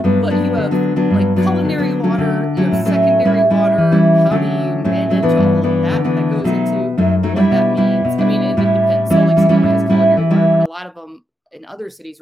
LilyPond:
\new Staff \with { instrumentName = "Nylon-string guitar" } { \time 4/4 \key g \major \tempo 4 = 113 << { <fis b d'>16 r16 <fis b d'>8. <fis b d'>8 <fis b d'>8. <fis b d'>8. <fis b d'>8 <fis a cis'>16~ | \key d \major <fis a cis'>8 r16 <fis a cis'>8 <fis a cis'>8. <g cis' e'>16 r16 <g cis' e'>8 r16 <g cis' e'>8. | <fis a cis'>4 <fis a cis'>8 <fis a cis'>16 <e b d'>8. <e b d'>8. <e b d'>8. | <fis a dis'>8. r16 <fis a dis'>16 r16 <fis a dis'>16 <g d' e'>8. <g d' e'>8 r16 <g d' e'>8. |
<g cis' e'>4 <g cis' e'>16 r16 <g cis' e'>16 <g cis' e'>8. <g cis' e'>8 r16 <g cis' e'>8. | } \\ { g,4 d4 g,4 d4 | d4 a,4 a,4 e4 | d4 a,4 g,4 d4 | b,4 fis,4 b,4 b,4 |
a,4 e4 a,4 e4 | } >> }